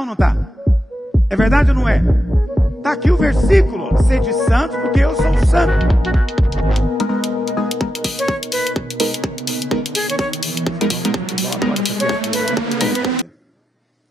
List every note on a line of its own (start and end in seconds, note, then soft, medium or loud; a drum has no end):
0.19 0.41 G#1 medium
0.19 0.26 G#3 medium
0.19 0.26 B3 medium
0.19 13.22 B3 medium
0.19 0.26 D#4 medium
0.19 0.26 A#4 medium
0.19 kick loud
0.33 closed hi-hat soft
0.39 13.22 A#4 medium
0.57 0.73 C#5 medium
0.57 closed hi-hat medium
0.67 kick loud
0.73 13.22 D#5 medium
0.81 closed hi-hat soft
0.89 1.09 B4 medium
0.89 13.22 G#5 medium
1.05 closed hi-hat medium
1.14 kick loud
1.29 closed hi-hat soft
1.38 1.60 F#1 medium
1.38 1.50 G#3 medium
1.38 1.50 B3 medium
1.38 1.50 D#4 medium
1.38 1.50 A#4 loud
1.52 closed hi-hat medium
1.62 1.98 G#1 medium
1.62 kick loud
1.76 closed hi-hat soft
2.00 2.32 A#1 medium
2.00 closed hi-hat medium
2.09 2.17 G#3 medium
2.09 2.17 B3 medium
2.09 2.17 D#4 medium
2.09 2.17 A#4 loud
2.09 kick loud
2.24 closed hi-hat soft
2.33 2.45 G#4 medium
2.33 kick medium
2.48 2.54 C#5 medium
2.48 closed hi-hat medium
2.57 2.69 F#1 medium
2.57 2.66 C#5 medium
2.57 kick loud
2.71 closed hi-hat soft
2.95 closed hi-hat medium
3.05 kick loud
3.19 3.41 G#1 medium
3.19 3.24 G#3 medium
3.19 3.24 B3 medium
3.19 3.24 D#4 medium
3.19 3.24 A#4 medium
3.19 closed hi-hat soft
3.43 3.64 G#1 medium
3.43 3.48 G#3 medium
3.43 3.48 B3 medium
3.43 3.48 D#4 medium
3.43 3.48 A#4 medium
3.43 closed hi-hat medium
3.52 kick loud
3.67 closed hi-hat soft
3.91 3.98 G#1 medium
3.91 closed hi-hat medium
4.00 4.22 G#1 loud
4.00 4.07 G#3 medium
4.00 4.07 B3 medium
4.00 4.07 D#4 medium
4.00 4.07 A#4 medium
4.00 kick loud
4.14 closed hi-hat soft
4.38 4.54 C#5 medium
4.38 closed hi-hat medium
4.47 kick loud
4.62 closed hi-hat soft
4.71 4.90 B4 medium
4.86 closed hi-hat medium
4.95 kick loud
5.10 closed hi-hat soft
5.19 5.41 F#1 medium
5.19 5.31 G#3 medium
5.19 5.31 B3 medium
5.19 5.31 D#4 medium
5.19 5.31 A#4 loud
5.19 5.28 B4 medium
5.33 5.39 B4 medium
5.33 closed hi-hat medium
5.43 5.79 G#1 medium
5.43 kick loud
5.57 closed hi-hat soft
5.66 5.85 F#4 medium
5.81 6.13 A#1 medium
5.81 closed hi-hat medium
5.90 5.98 G#3 medium
5.90 5.98 B3 medium
5.90 5.98 D#4 medium
5.90 5.98 A#4 loud
5.90 kick loud
6.05 6.11 F#4 medium
6.05 closed hi-hat soft
6.14 6.23 F#4 medium
6.14 kick medium
6.29 closed hi-hat medium
6.38 6.50 F#1 medium
6.38 kick loud
6.52 6.60 F#1 medium
6.52 closed hi-hat soft
6.62 6.85 G#1 loud
6.76 closed hi-hat medium
7.00 7.05 G#3 medium
7.00 7.05 B3 medium
7.00 7.05 D#4 medium
7.00 7.05 A#4 loud
7.00 closed hi-hat soft
7.09 7.55 G#3 medium
7.09 7.55 B3 medium
7.09 7.55 D#4 medium
7.09 7.55 A#4 medium
7.24 closed hi-hat medium
7.48 closed hi-hat soft
7.57 7.69 G#3 medium
7.57 7.69 B3 medium
7.57 7.69 D#4 medium
7.57 7.69 G#4 medium
7.71 closed hi-hat medium
7.81 7.88 G#3 medium
7.81 7.88 B3 medium
7.81 7.88 D#4 medium
7.81 7.88 A#4 medium
7.81 kick loud
7.81 riser medium
7.95 closed hi-hat medium
8.04 kick medium
8.04 open hi-hat loud
8.19 8.35 C#5 medium
8.19 closed hi-hat medium
8.28 kick loud
8.43 closed hi-hat soft
8.52 8.71 B4 medium
8.52 open hi-hat medium
8.67 closed hi-hat medium
8.76 kick loud
8.90 closed hi-hat soft
9.00 9.12 G#3 medium
9.00 9.12 B3 medium
9.00 9.12 D#4 medium
9.00 9.12 A#4 loud
9.00 open hi-hat loud
9.14 closed hi-hat medium
9.24 kick loud
9.38 closed hi-hat soft
9.47 open hi-hat medium
9.62 closed hi-hat medium
9.71 9.79 G#3 medium
9.71 9.79 B3 medium
9.71 9.79 D#4 medium
9.71 9.79 A#4 loud
9.71 kick loud
9.86 closed hi-hat medium
9.95 10.07 G#4 medium
9.95 open hi-hat loud
10.10 10.15 C#5 medium
10.10 closed hi-hat medium
10.19 10.28 C#5 medium
10.19 kick loud
10.33 closed hi-hat medium
10.43 open hi-hat medium
10.57 closed hi-hat medium
10.67 kick loud
10.81 10.86 G#3 medium
10.81 10.86 B3 medium
10.81 10.86 D#4 medium
10.81 10.86 A#4 loud
10.81 closed hi-hat soft
10.90 kick medium
10.90 open hi-hat loud
11.05 11.10 G#3 medium
11.05 11.10 B3 medium
11.05 11.10 D#4 medium
11.05 11.10 A#4 medium
11.05 closed hi-hat medium
11.14 kick loud
11.29 closed hi-hat soft
11.38 open hi-hat medium
11.52 closed hi-hat medium
11.62 11.69 G#3 medium
11.62 11.69 B3 medium
11.62 11.69 D#4 medium
11.62 11.69 A#4 medium
11.62 kick loud
11.76 closed hi-hat medium
11.86 open hi-hat loud
12.00 12.16 C#5 loud
12.00 closed hi-hat medium
12.09 kick loud
12.24 closed hi-hat soft
12.33 12.52 B4 medium
12.33 open hi-hat loud
12.48 closed hi-hat medium
12.57 kick loud
12.71 closed hi-hat soft
12.81 12.93 G#3 loud
12.81 12.93 B3 medium
12.81 12.93 D#4 medium
12.81 12.93 A#4 loud
12.81 12.90 B4 medium
12.81 open hi-hat loud
12.95 13.01 B4 medium
12.95 closed hi-hat medium
13.05 kick loud